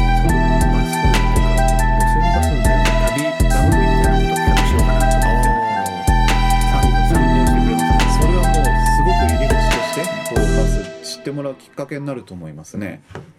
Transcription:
Already playing: 808-style bass E1, felt piano E3 B3 G4, violin section G5, downlifter
0.07 celesta G5 G6
0.24 felt piano E3
0.29 808-style bass E1, felt piano B3, violin section E5, celesta A5 A6, closed hi-hat
0.34 felt piano G4
0.60 808-style bass E1, celesta G5 G6, closed hi-hat
0.72 violin section G5
0.93 celesta A5 A6, closed hi-hat
1.04 808-style bass E1
1.15 celesta B5 B6, clap, closed hi-hat
1.36 808-style bass E1, violin section E5, closed hi-hat
1.58 celesta G5 G6, closed hi-hat
1.68 closed hi-hat
1.79 celesta A5 A6, closed hi-hat
2.00 celesta A5 A6, closed hi-hat
2.22 violin section F5
2.33 808-style bass E2, celesta G5 G6
2.43 violin section E5, closed hi-hat
2.49 808-style bass E1
2.65 808-style bass E1, celesta A5 A6, closed hi-hat
2.86 celesta B5 B6, clap, closed hi-hat
3.07 closed hi-hat
3.18 closed hi-hat
3.40 808-style bass E1, closed hi-hat
3.50 celesta G5 G6, open hi-hat
3.61 808-style bass G2
3.67 felt piano E3
3.72 808-style bass E1, felt piano B3, violin section E5, celesta A5 A6, closed hi-hat
3.77 felt piano G4
4.04 808-style bass E1, celesta G5 G6, closed hi-hat
4.15 violin section G5
4.36 celesta A5 A6, closed hi-hat
4.47 808-style bass E1
4.57 celesta B5 B6, clap, closed hi-hat
4.68 808-style bass E2
4.79 808-style bass E1, violin section E5, closed hi-hat
5.00 celesta G5 G6, closed hi-hat
5.11 closed hi-hat
5.22 celesta A5 A6, closed hi-hat
5.43 celesta A5 A6, closed hi-hat
5.65 violin section F5
5.75 celesta G5 G6
5.86 violin section G5, closed hi-hat
6.07 808-style bass E1, celesta A5 A6, closed hi-hat
6.29 celesta B5 B6, clap, closed hi-hat
6.50 closed hi-hat
6.61 closed hi-hat
6.83 808-style bass E1, closed hi-hat
6.93 celesta G5 G6
7.10 felt piano E3
7.14 808-style bass E1, felt piano B3, violin section E5, celesta A5 A6, closed hi-hat
7.19 felt piano G4
7.46 808-style bass E1, celesta G5 G6, closed hi-hat
7.57 violin section G5
7.79 celesta A5 A6, closed hi-hat
7.90 808-style bass E1
8.00 celesta B5 B6, clap, closed hi-hat
8.22 808-style bass E1, violin section E5, closed hi-hat
8.43 celesta G5 G6, closed hi-hat
8.54 closed hi-hat
8.65 celesta A5 A6, closed hi-hat
8.86 celesta A5 A6, closed hi-hat
9.08 violin section F5
9.18 808-style bass E2, celesta G5 G6
9.29 violin section E5, closed hi-hat
9.34 808-style bass E1
9.50 808-style bass E1, celesta A5 A6, cross-stick, closed hi-hat
9.71 celesta B5 B6, clap, closed hi-hat
9.93 closed hi-hat
10.04 closed hi-hat
10.26 closed hi-hat
10.36 808-style bass E1, felt piano E3 B3 G4, violin section E5, celesta G6, crash

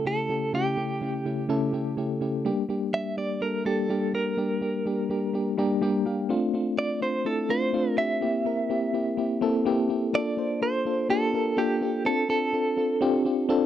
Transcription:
Already playing: fm electric piano C#3 A3 C#4 E4 G4 A4
0.05 fm electric piano C#3 A3 C#4 E4 G4, clean electric guitar A4
0.29 fm electric piano C#3 A3 C#4 E4 G4
0.53 fm electric piano C#3 A3 C#4 E4 G4, clean electric guitar G4
0.77 fm electric piano C#3 A3 C#4 E4 G4
1.01 fm electric piano C#3 A3 C#4 E4 G4
1.25 fm electric piano C#3 A3 C#4 E4 G4
1.49 fm electric piano C#3 A3 C#4 E4 A4
1.73 fm electric piano C#3 A3 C#4 E4 G4
1.97 fm electric piano C#3 A3 C#4 E4 G4
2.21 fm electric piano C#3 A3 C#4 E4 G4
2.45 fm electric piano G3 A#3 D4 G4
2.69 fm electric piano G3 A#3 D4 G4
2.93 fm electric piano G3 D4 G4, clean electric guitar E5
3.17 fm electric piano G3 A#3 D4 G4, clean electric guitar D5
3.41 fm electric piano G3 A#3 D4 A4, clean electric guitar A#4
3.65 fm electric piano G3 A#3 D4 G4, clean electric guitar A4
3.89 fm electric piano G3 A#3 D4 G4
4.13 fm electric piano G3 A#3 D4 G4, clean electric guitar A#4
4.37 fm electric piano G3 A#3 D4 G4
4.61 fm electric piano G3 A#3 D4 G4
4.86 fm electric piano G3 A#3 D4 G4
5.09 fm electric piano G3 A#3 D4 G4
5.33 fm electric piano G3 A#3 D4 G4
5.58 fm electric piano G3 A#3 D4 G4 A#5
5.81 fm electric piano G3 A#3 D4 G4 G5
6.05 fm electric piano G3 A#3 D4 G4 F5
6.29 fm electric piano A3 C4 D4 F4
6.54 fm electric piano A3 C4 D4 F4
6.77 fm electric piano A3 C4 D4 F4, clean electric guitar D5
7.01 fm electric piano A3 C4 D4 F4, clean electric guitar C5
7.25 fm electric piano A3 C4 D4 E4, clean electric guitar A4
7.49 fm electric piano A3 C4 D4 F4, clean electric guitar C5
7.73 fm electric piano A3 C4 D4 F4
7.98 fm electric piano A3 C4 D4 G4, clean electric guitar E5
8.21 fm electric piano A#3 C4 E4 G4
8.45 fm electric piano A#3 C4 E4 A#4
8.69 fm electric piano A#3 C4 E4 G4
8.93 fm electric piano A#3 C4 E4 G4
9.17 fm electric piano A#3 C4 E4 G4
9.41 fm electric piano A#3 C4 E4 A4
9.65 fm electric piano A#3 C4 E4 G4
9.89 fm electric piano A#3 C4 E4 G4
10.13 fm electric piano A#3 D4 F4 A4, clean electric guitar D5
10.37 fm electric piano A#3 D4 F4 C5
10.61 fm electric piano A#3 D4 F4 A4, clean electric guitar C5
10.85 fm electric piano A#3 D4 F4 A4
11.09 fm electric piano A#3 D4 F4 G4, clean electric guitar A4
11.33 fm electric piano A#3 D4 F4 A#4
11.57 fm electric piano A#3 D4 F4 A4, clean electric guitar G4
11.81 fm electric piano A#3 D4 F4 A4
12.05 fm electric piano C4 D4 F4 A4, clean electric guitar A4
12.29 fm electric piano C4 D4 F4 A4, clean electric guitar A4
12.53 fm electric piano C4 D4 F4 A4
12.77 fm electric piano C4 D4 F4 A4
13.01 fm electric piano C4 D4 F4 G4
13.25 fm electric piano C4 D4 F4 G4
13.49 fm electric piano C4 D4 F4 A4

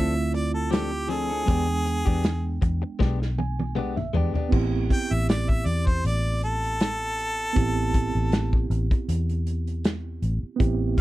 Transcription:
Already playing: fingered electric bass D2, clean electric guitar F3 C4 D4 A4, reed electric piano A3 C4 E4 F4, harmonica E5
0.16 muted clean electric guitar stroke
0.33 harmonica D5, muted clean electric guitar stroke, closed hi-hat
0.54 harmonica A4
0.71 clean electric guitar F3 C4 D4 A4, harmonica G4, snare, closed hi-hat
0.92 muted clean electric guitar stroke
1.09 clean electric guitar F3 C4 D4 A4, harmonica G#4, closed hi-hat
1.30 clean electric guitar C4 D4 A4
1.45 fingered electric bass E2, reed electric piano G#3 B3 D4, clean electric guitar G#3 B3 D4 G4, kick, closed hi-hat
1.50 reed electric piano G5
1.68 muted clean electric guitar stroke
1.85 muted clean electric guitar stroke, closed hi-hat
2.06 fingered electric bass E2, clean electric guitar B3 D4 G4, kick
2.24 snare, closed hi-hat
2.62 fingered electric bass E2, muted clean electric guitar stroke, kick, closed hi-hat
2.82 muted clean electric guitar stroke
2.99 fingered electric bass B1, clean electric guitar G#3 B3 D4 G4, kick, snare
3.20 muted clean electric guitar stroke, snare
3.38 reed electric piano G#5, muted clean electric guitar stroke, high tom
3.60 high tom
3.75 clean electric guitar G#3 B3 D4 G4, reed electric piano F#5, mid tom
3.97 reed electric piano E5, muted clean electric guitar stroke, mid tom
4.13 fingered electric bass E2, clean electric guitar G#3 B3 D4 G4, reed electric piano D5, floor tom
4.34 clean electric guitar B3 D4 G4, muted fingered electric bass stroke, floor tom
4.49 reed electric piano B3 C4 E4 G4, kick, crash
4.53 fingered electric bass A1
4.90 harmonica G5, kick, closed hi-hat
5.11 fingered electric bass A1, harmonica E5, closed hi-hat
5.29 harmonica D5, snare, closed hi-hat
5.49 harmonica E5, kick, closed hi-hat
5.66 fingered electric bass E2, harmonica D5, closed hi-hat
5.86 harmonica C5, kick, closed hi-hat
6.04 fingered electric bass A1, harmonica D5, closed hi-hat
6.42 harmonica A4, closed hi-hat
6.63 closed hi-hat
6.80 snare, closed hi-hat
7.18 closed hi-hat
7.39 closed hi-hat
7.53 fingered electric bass A1, reed electric piano B3 C4 E4 G4, kick, closed hi-hat
7.94 kick, closed hi-hat
8.15 fingered electric bass A1
8.32 snare, closed hi-hat
8.53 kick
8.70 fingered electric bass A1, closed hi-hat
8.91 kick, closed hi-hat
9.08 fingered electric bass E2, closed hi-hat
9.29 closed hi-hat
9.47 closed hi-hat
9.67 closed hi-hat
9.84 snare, closed hi-hat
10.22 fingered electric bass A1, closed hi-hat
10.43 muted fingered electric bass stroke
10.56 reed electric piano B3 C4 E4, kick
10.60 fingered electric bass A1, reed electric piano G4, closed hi-hat
10.97 closed hi-hat

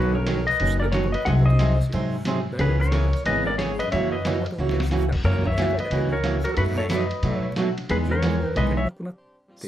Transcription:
Already playing: upright bass B1, steel-string acoustic guitar B2 D#3 F#3 C#4 D#4, electric slide guitar F#4 B4
0.15 electric slide guitar A#4 C#5
0.27 steel-string acoustic guitar B2 D#3 F#3 C#4 D#4, snare, hi-hat pedal, ride
0.47 electric slide guitar B4 D#5, ride
0.60 upright bass F#1, steel-string acoustic guitar B2 D#3 F#3 C#4 D#4, ride
0.80 electric slide guitar A#4 D5
0.92 steel-string acoustic guitar B2 D#3 F#3 C#4 D#4, electric slide guitar F#4 C#5, snare, hi-hat pedal, ride
1.12 electric slide guitar B4 D#5, ride
1.25 upright bass C2, steel-string acoustic guitar C3 F#3 C4 D#4 G#4 C5, electric slide guitar D#5 F#5, ride
1.46 electric slide guitar C5 D#5
1.59 steel-string acoustic guitar C3 F#3 C4 D#4 G#4 C5, snare, hi-hat pedal, ride
1.92 upright bass G#2, steel-string acoustic guitar C3 F#3 C4 D#4 G#4 C5, ride
2.25 steel-string acoustic guitar C3 F#3 C4 D#4 G#4 C5, snare, hi-hat pedal, ride
2.59 upright bass C#2, steel-string acoustic guitar C#3 E3 B3 C#4 G#4, electric slide guitar G#4 B4, ride
2.80 electric slide guitar A#4 C#5
2.92 steel-string acoustic guitar C#3 E3 B3 C#4 G#4, snare, hi-hat pedal, ride
3.13 ride
3.26 upright bass G#1, steel-string acoustic guitar C#3 E3 B3 C#4 G#4, electric slide guitar B4 D#5, ride
3.46 electric slide guitar A#4 D5
3.58 steel-string acoustic guitar C#3 E3 B3 C#4 G#4, electric slide guitar G#4 C#5, snare, hi-hat pedal, ride
3.79 electric slide guitar B4 D#5, ride
3.92 upright bass F#2, steel-string acoustic guitar C#3 E3 A#3 C#4 F#4, electric slide guitar C#5 E5, ride
4.12 electric slide guitar B4 D#5
4.25 steel-string acoustic guitar C#3 E3 A#3 C#4 F#4, snare, hi-hat pedal, ride
4.46 ride
4.58 upright bass C#2, steel-string acoustic guitar C#3 E3 A#3 C#4 F#4
4.69 snare
4.80 snare
4.91 steel-string acoustic guitar C#3 E3 A#3 C#4 F#4, snare, hi-hat pedal
5.12 kick, crash
5.24 upright bass F#2, steel-string acoustic guitar C#3 E3 A#3 C#4 F#4, electric slide guitar A#4 C#5
5.46 electric slide guitar C#5 E5, kick
5.58 steel-string acoustic guitar C#3 E3 A#3 C#4 F#4, snare, hi-hat pedal, ride
5.79 electric slide guitar B4 D#5, ride
5.90 upright bass C#2, steel-string acoustic guitar C#3 E3 A#3 C#4 F#4, ride
6.12 electric slide guitar A#4 C#5
6.24 steel-string acoustic guitar C#3 E3 A#3 C#4 F#4, snare, hi-hat pedal, ride
6.44 electric slide guitar F#4 A#4, ride
6.54 upright bass F#2, steel-string acoustic guitar B2 F#3 A3 F#4, electric slide guitar F#4 A4 B4, ride
6.58 steel-string acoustic guitar D#4
6.78 electric slide guitar A4 C#5
6.90 steel-string acoustic guitar B2 F#3 A3 D#4 F#4, electric slide guitar B4 D#5, snare, hi-hat pedal, ride
7.11 ride
7.23 upright bass B2, steel-string acoustic guitar B2 F#3 A3 D#4 F#4, ride
7.37 electric slide guitar C#5
7.56 steel-string acoustic guitar B2 F#3 A3 D#4 F#4, snare, hi-hat pedal, ride
7.78 ride
7.89 upright bass E2, steel-string acoustic guitar E3 G#3 B3 D#4 G#4, electric slide guitar G#4 B4, ride
8.11 electric slide guitar A#4 C#5
8.23 steel-string acoustic guitar E3 G#3 B3 D#4 G#4, snare, hi-hat pedal, ride
8.56 upright bass B1, steel-string acoustic guitar E3 G#3 B3 D#4 G#4, electric slide guitar B4 D#5, ride
8.77 electric slide guitar C#5 E5

